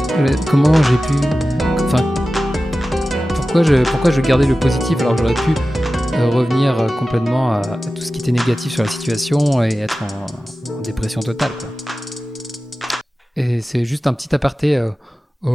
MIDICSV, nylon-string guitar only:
0, 0, Header, 1, 2, 480
1, 0, Start_track
1, 0, Key_signature, 1, "minor"
1, 0, Tempo, 377358
1, 113, Time_signature, 4, 2, 24, 8
1, 16551, End_track
2, 0, Start_track
2, 0, Title_t, "Nylon-string guitar"
2, 0, Program_c, 0, 24
2, 113, Note_on_c, 0, 63, 89
2, 295, Note_off_c, 0, 63, 0
2, 352, Note_on_c, 0, 64, 74
2, 535, Note_off_c, 0, 64, 0
2, 594, Note_on_c, 0, 66, 88
2, 932, Note_off_c, 0, 66, 0
2, 952, Note_on_c, 0, 67, 73
2, 1043, Note_off_c, 0, 67, 0
2, 1075, Note_on_c, 0, 66, 91
2, 1525, Note_off_c, 0, 66, 0
2, 1555, Note_on_c, 0, 63, 88
2, 2005, Note_off_c, 0, 63, 0
2, 2034, Note_on_c, 0, 64, 91
2, 2216, Note_off_c, 0, 64, 0
2, 2277, Note_on_c, 0, 66, 76
2, 2458, Note_off_c, 0, 66, 0
2, 2514, Note_on_c, 0, 67, 93
2, 2852, Note_off_c, 0, 67, 0
2, 2876, Note_on_c, 0, 69, 75
2, 2966, Note_off_c, 0, 69, 0
2, 2992, Note_on_c, 0, 67, 90
2, 3174, Note_off_c, 0, 67, 0
2, 3233, Note_on_c, 0, 69, 80
2, 3684, Note_off_c, 0, 69, 0
2, 3710, Note_on_c, 0, 67, 75
2, 3893, Note_off_c, 0, 67, 0
2, 3954, Note_on_c, 0, 64, 84
2, 4136, Note_off_c, 0, 64, 0
2, 4194, Note_on_c, 0, 66, 77
2, 4376, Note_off_c, 0, 66, 0
2, 4431, Note_on_c, 0, 67, 81
2, 4771, Note_off_c, 0, 67, 0
2, 4791, Note_on_c, 0, 69, 77
2, 4883, Note_off_c, 0, 69, 0
2, 4910, Note_on_c, 0, 67, 90
2, 5363, Note_off_c, 0, 67, 0
2, 5395, Note_on_c, 0, 64, 86
2, 5845, Note_off_c, 0, 64, 0
2, 5872, Note_on_c, 0, 71, 90
2, 6055, Note_off_c, 0, 71, 0
2, 6112, Note_on_c, 0, 66, 84
2, 6295, Note_off_c, 0, 66, 0
2, 6353, Note_on_c, 0, 67, 94
2, 6691, Note_off_c, 0, 67, 0
2, 6716, Note_on_c, 0, 69, 80
2, 6806, Note_off_c, 0, 69, 0
2, 6833, Note_on_c, 0, 67, 83
2, 7015, Note_off_c, 0, 67, 0
2, 7074, Note_on_c, 0, 69, 80
2, 7525, Note_off_c, 0, 69, 0
2, 7553, Note_on_c, 0, 66, 82
2, 7735, Note_off_c, 0, 66, 0
2, 7794, Note_on_c, 0, 63, 89
2, 7976, Note_off_c, 0, 63, 0
2, 8032, Note_on_c, 0, 64, 77
2, 8215, Note_off_c, 0, 64, 0
2, 8274, Note_on_c, 0, 66, 88
2, 8612, Note_off_c, 0, 66, 0
2, 8632, Note_on_c, 0, 67, 74
2, 8724, Note_off_c, 0, 67, 0
2, 8756, Note_on_c, 0, 66, 91
2, 9205, Note_off_c, 0, 66, 0
2, 9236, Note_on_c, 0, 63, 86
2, 9686, Note_off_c, 0, 63, 0
2, 16551, End_track
0, 0, End_of_file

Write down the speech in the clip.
comment j'ai pu, enfin, pourquoi je, pourquoi je gardais le positif alors que j'aurais pu revenir complètement à, à tout ce qui était négatif sur la situation et être en, en dépression totale, quoi. Et c'est juste un petit aparté euh,